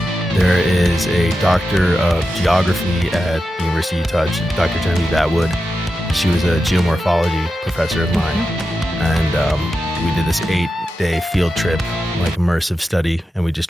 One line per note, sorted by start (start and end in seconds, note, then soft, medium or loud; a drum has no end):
0.00 0.20 D5 medium
0.06 0.28 A1 medium
0.06 0.25 A2 medium
0.06 0.25 E3 medium
0.21 1.97 C5 medium
0.29 0.40 A1 medium
0.29 0.40 A2 medium
0.29 0.41 E3 medium
0.40 0.62 A#1 medium
0.40 0.63 A#2 loud
0.40 0.63 F3 loud
0.40 0.63 A#3 loud
0.40 kick loud
0.40 china medium
0.63 0.85 A1 medium
0.63 0.82 A2 medium
0.63 0.82 E3 medium
0.85 0.97 C2 medium
0.85 0.97 C3 medium
0.85 0.97 G3 loud
0.85 kick loud
0.85 china medium
0.97 1.09 A1 medium
0.97 1.08 A2 medium
0.97 1.08 E3 medium
1.09 1.31 A1 medium
1.09 1.27 A2 medium
1.09 1.27 E3 medium
1.31 1.53 D2 loud
1.31 1.53 D3 medium
1.31 1.54 A3 medium
1.31 1.54 D4 medium
1.31 snare loud
1.31 china medium
1.53 1.75 A1 medium
1.53 1.76 A2 medium
1.53 1.75 E3 medium
1.53 1.77 A3 medium
1.53 kick loud
1.77 1.98 E2 medium
1.77 1.99 E3 medium
1.77 1.99 B3 medium
1.77 2.00 E4 loud
1.77 kick loud
1.77 china medium
2.00 2.10 F2 medium
2.00 2.11 F3 medium
2.00 2.11 C4 loud
2.11 2.22 A1 medium
2.11 2.22 A2 medium
2.11 2.23 E3 medium
2.11 kick loud
2.22 2.33 A1 medium
2.22 2.33 A2 medium
2.22 2.34 E3 loud
2.22 2.46 E5 loud
2.22 kick loud
2.22 crash loud
2.22 china soft
2.34 2.44 A1 medium
2.34 2.46 A2 medium
2.34 2.46 E3 medium
2.44 2.66 D#2 medium
2.44 2.68 D#3 medium
2.44 2.67 D#4 medium
2.44 2.67 D5 medium
2.44 kick medium
2.48 2.69 A#3 medium
2.48 2.69 D#4 medium
2.67 2.79 A1 medium
2.67 2.80 A2 medium
2.67 2.76 E3 medium
2.67 3.02 C5 medium
2.67 china soft
2.71 2.81 E3 medium
2.77 3.01 A1 medium
2.77 2.99 A2 medium
2.77 2.97 E3 medium
2.82 2.99 E3 medium
3.02 3.13 A1 medium
3.02 3.14 A2 medium
3.02 3.14 E3 medium
3.02 3.34 A#4 medium
3.02 kick loud
3.11 3.24 A1 medium
3.11 3.24 A2 medium
3.11 3.24 E3 medium
3.11 snare loud
3.11 china medium
3.15 3.26 A2 medium
3.15 3.26 E3 medium
3.36 3.58 A4 medium
3.60 3.82 A4 medium
3.60 china medium
3.82 4.03 C5 medium
4.04 4.26 C5 medium
4.04 kick loud
4.04 china medium
4.27 4.49 A1 medium
4.27 4.46 A2 medium
4.27 4.46 E3 medium
4.27 4.73 D5 medium
4.50 4.82 A#1 medium
4.50 4.84 A#2 medium
4.50 4.84 F3 medium
4.50 4.85 A#3 medium
4.50 kick medium
4.50 china medium
4.73 5.60 E5 medium
4.84 4.95 A1 medium
4.84 4.95 A2 medium
4.84 4.95 E3 medium
4.95 5.07 A1 loud
4.95 5.06 A2 medium
4.95 5.06 E3 medium
4.95 snare loud
4.95 china medium
5.07 5.18 A1 medium
5.07 5.18 A2 medium
5.07 5.19 E3 medium
5.18 5.29 F2 medium
5.18 5.29 F3 medium
5.18 5.30 C4 medium
5.18 kick loud
5.30 5.51 A1 medium
5.30 5.48 A2 medium
5.30 5.49 E3 medium
5.42 china medium
5.53 5.85 A1 medium
5.53 5.86 A2 loud
5.53 5.87 E3 loud
5.53 5.87 A3 loud
5.53 kick loud
5.87 5.97 A1 medium
5.87 5.98 A2 loud
5.87 5.99 E3 loud
5.87 6.09 E5 medium
5.87 kick medium
5.87 china medium
5.97 6.08 A1 medium
5.97 6.10 A2 medium
5.97 6.10 E3 medium
6.10 6.31 D#2 medium
6.10 6.33 D#3 medium
6.10 6.33 A#3 medium
6.10 6.33 D#4 medium
6.10 6.32 D5 medium
6.10 kick medium
6.32 6.43 A1 medium
6.32 6.43 A2 medium
6.32 6.44 E3 medium
6.32 6.67 C5 medium
6.32 china soft
6.44 6.65 A1 medium
6.44 6.62 A2 medium
6.44 6.63 E3 medium
6.66 6.77 A1 medium
6.66 6.77 A2 medium
6.66 6.78 E3 medium
6.66 7.00 A#4 medium
6.66 kick medium
6.78 6.89 A1 medium
6.78 6.90 A2 medium
6.78 6.90 E3 medium
6.78 snare loud
6.78 china soft
7.00 7.22 A4 medium
7.24 7.46 A4 medium
7.24 china medium
7.47 7.67 C5 medium
7.68 7.90 C5 medium
7.68 kick loud
7.68 china medium
7.91 8.13 A1 medium
7.91 8.10 A2 medium
7.91 8.10 E3 medium
7.91 8.38 D5 medium
8.13 8.46 A#1 medium
8.13 8.47 A#2 medium
8.13 8.48 F3 loud
8.13 8.48 A#3 medium
8.13 kick medium
8.13 china medium
8.38 9.25 E5 medium
8.48 8.57 A1 medium
8.48 8.57 A2 soft
8.48 8.58 E3 medium
8.58 8.69 A1 medium
8.58 8.69 A2 medium
8.58 8.70 E3 medium
8.58 snare loud
8.58 china medium
8.70 8.81 A1 medium
8.70 8.81 A2 medium
8.70 8.82 E3 medium
8.81 8.92 F2 medium
8.81 8.93 F3 medium
8.81 8.93 C4 medium
8.81 kick loud
8.93 9.15 A1 medium
8.93 9.12 A2 medium
8.93 9.12 E3 medium
9.05 china soft
9.16 9.49 A1 medium
9.16 9.50 A2 medium
9.16 9.51 E3 loud
9.16 9.51 A3 loud
9.16 kick medium
9.50 9.61 A1 medium
9.50 9.62 A2 medium
9.50 9.63 E3 medium
9.50 9.72 C6 loud
9.50 kick loud
9.50 china medium
9.62 9.73 A1 medium
9.62 9.74 A2 medium
9.62 9.75 E3 medium
9.73 9.95 D#2 medium
9.73 9.96 D#3 medium
9.73 9.97 A#3 medium
9.73 9.97 D#4 medium
9.73 9.96 A5 medium
9.73 kick medium
9.95 10.07 A1 medium
9.95 10.07 A2 medium
9.95 10.08 E3 medium
9.95 10.29 A5 medium
9.95 china soft
10.08 10.29 A1 medium
10.08 10.27 A2 medium
10.08 10.27 E3 medium
10.31 10.41 A1 medium
10.31 10.42 A2 medium
10.31 10.42 E3 medium
10.31 10.41 A#5 medium
10.31 kick loud
10.42 10.53 A1 medium
10.42 10.54 A2 medium
10.42 10.54 E3 medium
10.42 10.86 A5 medium
10.42 snare loud
10.42 china soft
10.88 china soft
11.13 11.35 F5 medium
11.34 11.57 E5 medium
11.34 kick loud
11.34 china medium
11.57 11.78 A1 medium
11.57 11.74 A2 medium
11.57 11.75 E3 medium
11.57 12.00 E5 medium
11.79 12.11 A#1 medium
11.79 12.13 A#2 medium
11.79 12.13 F3 medium
11.79 12.13 A#3 medium
11.79 kick medium
11.79 china medium
12.13 12.24 A1 medium
12.13 12.25 A2 medium
12.13 12.25 E3 medium
12.26 12.36 A1 loud
12.26 12.36 A2 medium
12.26 12.36 E3 medium
12.26 snare loud
12.26 china medium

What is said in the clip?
there is a doctor of geography at the University of Utah, Dr. Genevieve Atwood, and she was a geomorphology professor of mine. And um, we did this eight day field trip, like immersive study, and we just